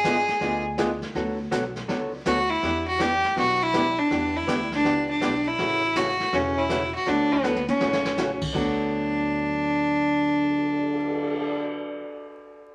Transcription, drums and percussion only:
0.04 kick, snare, hi-hat pedal
0.28 snare
0.41 brush sweep, kick, snare
0.78 kick, snare, hi-hat pedal
1.02 snare
1.15 brush sweep, kick, snare
1.52 kick, snare, hi-hat pedal
1.76 snare
1.89 brush sweep, kick, snare
2.26 kick, snare, hi-hat pedal
2.62 brush sweep, kick, snare
3.00 kick, snare, hi-hat pedal
3.24 snare
3.37 brush sweep, kick, snare
3.74 kick, snare, hi-hat pedal
4.11 brush sweep, kick, snare
4.48 kick, snare, hi-hat pedal
4.72 snare
4.85 brush sweep, kick, snare
5.22 kick, snare, hi-hat pedal
5.58 brush sweep, kick, snare
5.95 kick, snare, hi-hat pedal
6.20 snare
6.33 brush sweep, kick, snare
6.69 kick, snare, hi-hat pedal
7.06 brush sweep, kick, snare
7.44 snare, hi-hat pedal
7.56 high tom
7.68 high tom
7.80 snare
7.93 snare
8.05 snare
8.17 snare, hi-hat pedal
8.41 kick, crash
8.55 kick, crash
8.79 cymbal swell

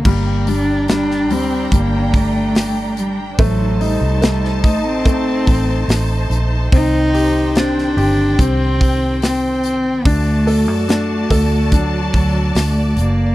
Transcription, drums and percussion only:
0.05 kick, crash
0.47 hi-hat pedal, open hi-hat
0.88 snare, hi-hat pedal, open hi-hat
1.11 snare
1.30 hi-hat pedal, open hi-hat
1.72 kick, hi-hat pedal, open hi-hat
2.14 kick, hi-hat pedal, open hi-hat
2.55 snare, hi-hat pedal, open hi-hat
2.97 hi-hat pedal, open hi-hat
3.39 kick, hi-hat pedal, open hi-hat
3.81 hi-hat pedal, open hi-hat
4.22 snare, hi-hat pedal, open hi-hat
4.45 snare
4.64 kick, hi-hat pedal, open hi-hat
5.06 kick, hi-hat pedal, open hi-hat
5.47 kick, hi-hat pedal, open hi-hat
5.89 snare, hi-hat pedal, open hi-hat
6.31 hi-hat pedal, open hi-hat
6.72 kick, hi-hat pedal, open hi-hat
7.14 hi-hat pedal, open hi-hat
7.56 snare, hi-hat pedal, open hi-hat
7.78 snare
7.98 hi-hat pedal, open hi-hat
8.39 kick, hi-hat pedal, open hi-hat
8.81 kick, hi-hat pedal, open hi-hat
9.22 snare, hi-hat pedal, open hi-hat
9.64 hi-hat pedal, open hi-hat
10.05 kick, hi-hat pedal, open hi-hat
10.47 hi-hat pedal, open hi-hat
10.89 snare, hi-hat pedal, open hi-hat
11.30 kick, hi-hat pedal, open hi-hat
11.72 kick, hi-hat pedal, open hi-hat
12.14 kick, hi-hat pedal, open hi-hat
12.55 snare, hi-hat pedal, open hi-hat
12.97 hi-hat pedal, open hi-hat

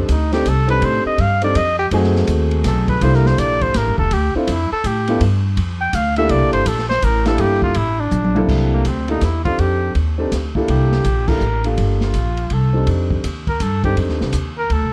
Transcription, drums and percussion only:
0.09 kick, hi-hat pedal, ride
0.32 snare, ride
0.46 kick, hi-hat pedal, ride
0.69 ride
0.82 kick, ride
1.18 kick, ride
1.42 ride
1.55 kick, hi-hat pedal, ride
1.91 kick, ride
2.04 snare
2.16 snare
2.27 kick, hi-hat pedal, ride
2.51 ride
2.64 kick, snare, hi-hat pedal, ride
2.88 kick, ride
3.01 kick, ride
3.14 snare
3.26 snare
3.38 kick, hi-hat pedal, ride
3.61 kick, ride
3.74 kick, snare, hi-hat pedal, ride
3.98 kick
4.11 kick, ride
4.47 kick, hi-hat pedal, ride
4.84 kick, hi-hat pedal, ride
5.07 ride
5.21 kick, ride
5.57 kick, ride
5.93 kick, hi-hat pedal, ride
6.16 ride
6.29 kick, ride
6.53 ride
6.66 kick, hi-hat pedal, ride
6.79 snare
6.90 snare
7.02 kick, hi-hat pedal, ride
7.26 snare, ride
7.38 kick, ride
7.62 kick
7.74 kick, ride
8.11 hi-hat pedal, high tom
8.24 high tom
8.36 high tom
8.49 kick, crash
8.85 kick, hi-hat pedal, ride
9.08 ride
9.21 kick, snare, hi-hat pedal, ride
9.45 kick, ride
9.59 kick, ride
9.95 kick, ride
10.32 kick, snare, hi-hat pedal, ride
10.55 kick
10.68 kick, ride
10.92 snare
11.04 kick, hi-hat pedal, ride
11.28 kick, crash
11.41 hi-hat pedal
11.64 ride
11.78 kick, ride
12.01 snare
12.14 kick, hi-hat pedal, ride
12.37 ride
12.50 kick, ride
12.87 kick, ride
13.11 kick
13.24 kick, hi-hat pedal, ride
13.47 kick, ride
13.60 kick, hi-hat pedal, ride
13.84 kick, ride
13.97 kick, ride
14.09 snare
14.21 snare
14.33 kick, hi-hat pedal, ride
14.70 kick, ride

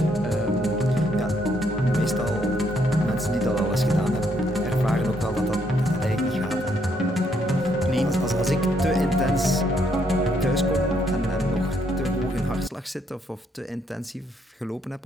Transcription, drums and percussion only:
0.15 shaker
0.32 shaker
0.48 high tom
0.64 shaker
0.81 shaker
0.97 high tom, shaker
1.29 shaker
1.46 high tom, shaker
1.62 shaker
1.94 high tom, shaker
2.11 shaker
2.27 shaker
2.43 high tom, shaker
2.60 shaker
2.76 shaker
2.92 high tom, shaker
3.25 shaker
3.41 high tom, shaker
3.57 shaker
3.90 high tom, shaker
4.06 shaker
4.23 shaker
4.39 high tom
4.55 shaker
4.72 shaker
4.88 high tom, shaker
5.05 shaker
5.21 shaker
5.37 high tom, shaker
5.53 shaker
5.86 high tom, shaker
6.02 shaker
6.18 shaker
6.35 high tom
6.51 shaker
6.67 shaker
6.84 shaker
7.00 high tom
7.16 shaker
7.33 shaker
7.49 high tom, shaker
7.65 shaker
7.82 shaker
7.98 high tom, shaker
8.14 shaker
8.47 high tom, shaker
8.63 shaker
8.79 shaker
8.95 high tom
9.12 shaker
9.28 shaker
9.44 high tom, shaker
9.77 shaker
9.93 high tom, shaker
10.10 shaker
10.26 shaker
10.42 high tom, shaker
10.59 shaker
10.75 shaker
10.91 high tom
11.07 shaker
11.24 shaker
11.40 high tom, shaker
11.73 shaker
11.89 high tom, shaker
12.05 shaker
12.38 high tom, shaker
12.54 shaker

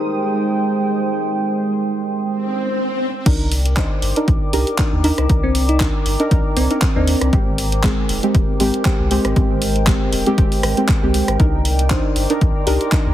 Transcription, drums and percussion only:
3.26 kick, closed hi-hat, crash
3.52 open hi-hat
3.66 closed hi-hat
3.77 kick, clap, closed hi-hat
4.02 open hi-hat
4.16 closed hi-hat
4.28 kick, closed hi-hat
4.53 open hi-hat
4.67 closed hi-hat
4.78 kick, clap, closed hi-hat
5.04 open hi-hat
5.18 cross-stick, closed hi-hat
5.30 kick, closed hi-hat
5.55 open hi-hat
5.69 closed hi-hat
5.80 kick, clap, closed hi-hat
6.06 open hi-hat
6.20 closed hi-hat
6.31 kick, closed hi-hat
6.57 open hi-hat
6.71 closed hi-hat
6.82 kick, clap, closed hi-hat
7.07 open hi-hat
7.21 cross-stick, closed hi-hat
7.33 kick, closed hi-hat
7.58 open hi-hat
7.72 closed hi-hat
7.83 kick, clap, closed hi-hat
8.09 open hi-hat
8.23 closed hi-hat
8.35 kick, closed hi-hat
8.60 open hi-hat
8.74 closed hi-hat
8.85 kick, clap, closed hi-hat
9.11 open hi-hat
9.25 cross-stick, closed hi-hat
9.36 kick, closed hi-hat
9.62 open hi-hat
9.76 closed hi-hat
9.87 kick, clap, closed hi-hat
10.13 open hi-hat
10.26 closed hi-hat
10.38 kick, closed hi-hat
10.52 open hi-hat
10.63 cross-stick, open hi-hat
10.77 closed hi-hat
10.88 kick, clap, closed hi-hat
11.14 open hi-hat
11.28 cross-stick, closed hi-hat
11.40 kick, closed hi-hat
11.65 open hi-hat
11.79 closed hi-hat
11.90 kick, clap, closed hi-hat
12.16 open hi-hat
12.30 closed hi-hat
12.41 kick, closed hi-hat
12.67 open hi-hat
12.81 closed hi-hat
12.92 kick, clap, closed hi-hat

